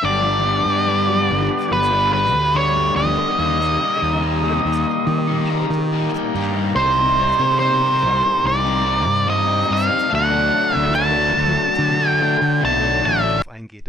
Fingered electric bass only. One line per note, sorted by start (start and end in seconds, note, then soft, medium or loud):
0.03 0.59 G1 medium
0.65 1.30 G2 medium
1.29 1.48 G1 medium
1.71 2.33 G1 medium
2.33 2.90 D2 medium
2.96 3.15 D2 medium
3.38 3.76 D#2 medium
4.02 4.58 D#2 medium
4.65 4.84 D#2 medium
5.07 5.63 D#3 medium
5.70 6.08 D#3 medium
6.35 6.71 G2 medium
6.76 7.32 C2 loud
7.39 8.04 C3 medium
8.03 8.21 C2 medium
8.44 9.07 C2 medium
9.07 9.63 G2 medium
9.70 9.88 G2 medium
10.13 10.49 D2 medium
10.75 11.31 D2 medium
11.37 11.56 D2 medium
11.79 12.35 D3 medium
12.41 12.60 D3 medium
12.63 13.01 B1 medium
13.06 13.42 A1 medium